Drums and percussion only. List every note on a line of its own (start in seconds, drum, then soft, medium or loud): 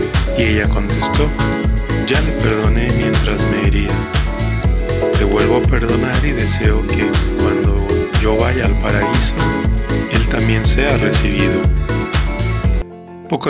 0.03 closed hi-hat medium
0.03 tambourine soft
0.14 kick loud
0.14 clap loud
0.14 closed hi-hat medium
0.14 tambourine medium
0.27 tambourine soft
0.27 high conga medium
0.39 open hi-hat loud
0.39 tambourine loud
0.52 tambourine soft
0.64 kick loud
0.64 closed hi-hat medium
0.64 tambourine medium
0.77 tambourine soft
0.77 high conga medium
0.89 cross-stick medium
0.89 open hi-hat loud
0.89 tambourine medium
0.89 low conga medium
1.02 closed hi-hat medium
1.02 tambourine soft
1.14 kick loud
1.14 clap loud
1.14 tambourine medium
1.14 high conga medium
1.27 closed hi-hat medium
1.27 tambourine soft
1.39 clap medium
1.39 open hi-hat loud
1.39 tambourine medium
1.39 low conga medium
1.52 open hi-hat medium
1.52 tambourine soft
1.52 high conga medium
1.64 kick loud
1.64 closed hi-hat medium
1.64 tambourine soft
1.77 closed hi-hat medium
1.77 tambourine soft
1.89 cross-stick medium
1.89 open hi-hat loud
1.89 tambourine loud
1.89 high conga medium
2.02 closed hi-hat medium
2.02 tambourine soft
2.14 kick loud
2.14 clap loud
2.14 closed hi-hat medium
2.14 tambourine medium
2.27 tambourine soft
2.27 high conga medium
2.39 open hi-hat loud
2.39 tambourine loud
2.52 tambourine soft
2.64 kick loud
2.64 closed hi-hat medium
2.64 tambourine medium
2.77 tambourine soft
2.77 high conga medium
2.89 cross-stick medium
2.89 open hi-hat loud
2.89 tambourine loud
2.89 low conga medium
3.02 closed hi-hat medium
3.02 tambourine soft
3.13 kick loud
3.13 clap loud
3.13 tambourine medium
3.13 high conga medium
3.27 closed hi-hat medium
3.27 tambourine soft
3.38 open hi-hat loud
3.38 tambourine medium
3.38 low conga medium
3.51 closed hi-hat medium
3.51 tambourine soft
3.51 high conga medium
3.64 kick loud
3.64 closed hi-hat medium
3.64 tambourine medium
3.77 closed hi-hat medium
3.89 cross-stick medium
3.89 open hi-hat loud
3.89 tambourine loud
3.89 high conga medium
4.02 closed hi-hat medium
4.02 tambourine soft
4.14 kick loud
4.14 clap loud
4.14 closed hi-hat medium
4.14 tambourine medium
4.27 tambourine soft
4.27 high conga medium
4.39 open hi-hat loud
4.39 tambourine loud
4.52 tambourine soft
4.64 kick loud
4.64 closed hi-hat medium
4.64 tambourine medium
4.77 tambourine soft
4.77 high conga medium
4.89 cross-stick medium
4.89 open hi-hat loud
4.89 tambourine loud
4.89 low conga medium
5.02 closed hi-hat medium
5.02 tambourine soft
5.14 kick loud
5.14 clap loud
5.14 tambourine medium
5.14 high conga medium
5.27 closed hi-hat medium
5.27 tambourine soft
5.39 clap medium
5.39 open hi-hat loud
5.39 tambourine loud
5.39 low conga medium
5.51 closed hi-hat medium
5.51 tambourine soft
5.51 high conga medium
5.63 kick loud
5.63 closed hi-hat medium
5.63 tambourine soft
5.77 closed hi-hat medium
5.77 tambourine soft
5.89 cross-stick medium
5.89 open hi-hat loud
5.89 tambourine loud
5.89 high conga medium
6.02 closed hi-hat medium
6.02 tambourine soft
6.14 kick loud
6.14 clap loud
6.14 closed hi-hat medium
6.14 tambourine medium
6.26 tambourine soft
6.26 high conga medium
6.39 open hi-hat loud
6.39 tambourine medium
6.53 tambourine soft
6.64 kick loud
6.64 closed hi-hat medium
6.64 tambourine medium
6.76 tambourine soft
6.76 high conga medium
6.89 cross-stick medium
6.89 open hi-hat loud
6.89 tambourine loud
6.89 low conga medium
7.02 closed hi-hat medium
7.02 tambourine soft
7.14 kick loud
7.14 clap loud
7.14 tambourine soft
7.14 high conga medium
7.27 closed hi-hat medium
7.27 tambourine soft
7.39 open hi-hat loud
7.39 tambourine medium
7.39 low conga loud
7.51 closed hi-hat medium
7.51 tambourine soft
7.51 high conga medium
7.64 kick loud
7.64 closed hi-hat medium
7.64 tambourine medium
7.77 closed hi-hat medium
7.89 cross-stick medium
7.89 open hi-hat loud
7.89 tambourine loud
7.89 high conga medium
8.02 closed hi-hat medium
8.02 tambourine soft
8.14 kick loud
8.14 clap loud
8.14 closed hi-hat medium
8.14 tambourine soft
8.26 tambourine soft
8.26 high conga loud
8.39 open hi-hat loud
8.39 tambourine medium
8.52 tambourine soft
8.64 kick loud
8.64 closed hi-hat medium
8.64 tambourine soft
8.76 tambourine soft
8.76 high conga loud
8.89 cross-stick medium
8.89 open hi-hat loud
8.89 tambourine medium
8.89 low conga medium
9.02 closed hi-hat soft
9.02 tambourine soft
9.14 kick loud
9.14 clap loud
9.14 tambourine medium
9.14 high conga medium
9.27 closed hi-hat medium
9.27 tambourine soft
9.39 clap medium
9.39 open hi-hat loud
9.39 tambourine medium
9.39 low conga medium
9.52 closed hi-hat medium
9.52 tambourine soft
9.52 high conga medium
9.64 kick loud
9.64 closed hi-hat medium
9.64 tambourine soft
9.77 closed hi-hat soft
9.77 tambourine soft
9.89 cross-stick medium
9.89 open hi-hat loud
9.89 tambourine medium
9.89 high conga medium
10.02 closed hi-hat soft
10.02 tambourine soft
10.14 kick loud
10.14 clap loud
10.14 closed hi-hat medium
10.14 tambourine medium
10.28 tambourine soft
10.28 high conga loud
10.39 open hi-hat loud
10.39 tambourine medium
10.52 tambourine soft
10.64 kick loud
10.64 closed hi-hat medium
10.64 tambourine soft
10.77 tambourine soft
10.77 high conga medium
10.89 cross-stick medium
10.89 open hi-hat loud
10.89 tambourine medium
10.89 low conga medium
11.02 closed hi-hat soft
11.02 tambourine soft
11.14 kick loud
11.14 clap loud
11.14 tambourine medium
11.14 high conga medium
11.27 closed hi-hat medium
11.27 tambourine soft
11.39 open hi-hat loud
11.39 tambourine medium
11.39 low conga medium
11.52 closed hi-hat medium
11.52 tambourine soft
11.52 high conga loud
11.64 kick loud
11.64 closed hi-hat medium
11.64 tambourine soft
11.77 closed hi-hat soft
11.89 cross-stick medium
11.89 open hi-hat loud
11.89 tambourine medium
11.89 high conga medium
12.02 closed hi-hat soft
12.02 tambourine soft
12.14 kick loud
12.14 clap loud
12.14 closed hi-hat medium
12.14 tambourine soft
12.27 tambourine soft
12.27 high conga medium
12.38 open hi-hat loud
12.38 tambourine medium
12.51 tambourine soft
12.64 kick loud
12.64 closed hi-hat medium
12.64 tambourine medium
12.76 tambourine soft
12.76 high conga medium